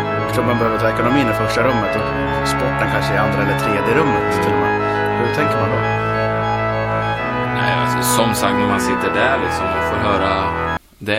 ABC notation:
X:1
M:3/4
L:1/16
Q:1/4=101
K:E
V:1 name="Pipe organ"
e c E, g e c E, g e c E, g | e c C a e c C a e c C a | e B G, g e B G, g e B G, g | e c E, g e c E, g e c E, g |
e B B, g e B B, g d B F, a | e B B,, g e B B,, g e B B,, g |]
V:2 name="Pipe organ" clef=bass
[A,,,A,,]12 | [C,,C,]12 | [G,,,G,,]12 | [A,,,A,,]12 |
[B,,,B,,]8 [B,,,B,,]4 | [E,,,E,,]12 |]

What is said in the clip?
klubben behöver ta ekonomin i första rummet och sporten kanske i andra eller tredje rummet Mm. till och med. Hur tänker man då? Alltså, Som sagt, när man sitter där liksom och får höra det